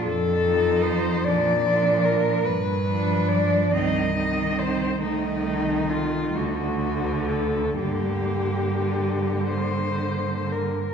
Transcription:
0.05 1.10 F2 medium
0.05 0.85 A4 medium
0.46 1.22 F3 soft
0.46 1.22 D#4 soft
0.84 1.25 C5 medium
1.24 2.31 A#2 medium
1.24 1.63 F3 soft
1.24 1.63 D4 soft
1.24 2.06 D5 medium
1.65 2.44 F3 soft
1.65 2.44 D4 soft
2.05 2.46 A#4 medium
2.45 3.56 G2 medium
2.45 3.30 B4 medium
2.87 3.70 F3 soft
2.87 3.70 D4 soft
3.28 3.74 D5 medium
3.72 4.87 C2 soft
3.72 4.15 D#3 soft
3.72 4.15 C4 soft
3.72 4.60 D#5 medium
4.16 5.00 D#3 soft
4.16 5.01 C4 soft
4.59 5.01 C5 medium
5.02 6.31 C2 soft
5.02 6.38 D#3 medium
5.02 6.32 A3 soft
5.02 5.91 D#4 medium
5.89 6.37 F4 medium
6.35 7.77 D2 soft
6.35 7.81 D3 soft
6.35 7.78 A3 soft
6.35 7.30 F#4 medium
7.29 7.78 A4 medium
7.79 10.73 G2 soft
7.79 10.74 D3 soft
7.79 10.73 A#3 soft
7.79 9.45 G4 medium
9.47 10.53 C5 medium
10.52 10.93 A#4 soft

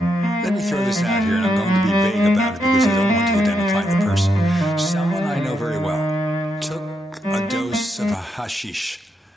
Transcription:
0.00 0.22 F3 medium
0.23 0.47 A#3 medium
0.47 0.71 G#3 medium
0.71 0.95 G3 medium
0.95 1.00 F3 medium
1.07 1.19 A#3 medium
1.18 1.42 A3 medium
1.44 1.67 G3 medium
1.67 1.90 F#3 medium
1.91 2.14 G3 medium
2.14 2.38 G#3 medium
2.38 2.46 A#3 medium
2.61 2.85 C4 medium
2.85 3.10 G3 medium
3.09 3.34 A#3 medium
3.33 3.58 G#3 medium
3.59 3.84 G3 medium
3.85 3.98 F3 medium
3.98 4.11 G#3 medium
4.10 4.35 G2 medium
4.35 4.61 F3 medium
4.61 4.86 D#3 medium
4.86 5.11 F3 medium
5.11 5.36 G3 medium
5.36 5.63 D3 medium
5.63 6.94 D#3 medium
7.23 7.46 G3 medium
7.49 7.57 C4 medium
7.72 7.80 A#3 medium
7.98 8.14 G#3 medium

